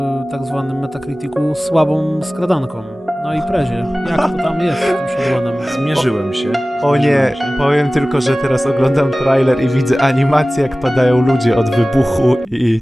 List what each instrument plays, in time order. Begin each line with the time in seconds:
Already playing: ambient pad D#3 B3 F#4 G#4, harp D#5 F5
0.50 harp F#5
1.36 ambient pad F#3 A#3 F#4, harp C#5
2.22 harp D#5
3.08 harp F5
3.94 harp F#5
4.39 harp F5
4.60 harp D#5
4.81 ambient pad D#3 B3 F#4 G#4, harp C#5
5.67 harp D#5
6.54 harp F5
7.40 harp F#5
8.26 ambient pad C#4 F#4 A#4, harp C#5
9.13 harp D#5
9.99 harp F5
10.86 harp F#5
11.29 harp F5
11.51 harp D#5
11.72 ambient pad B3 G#4, harp C#5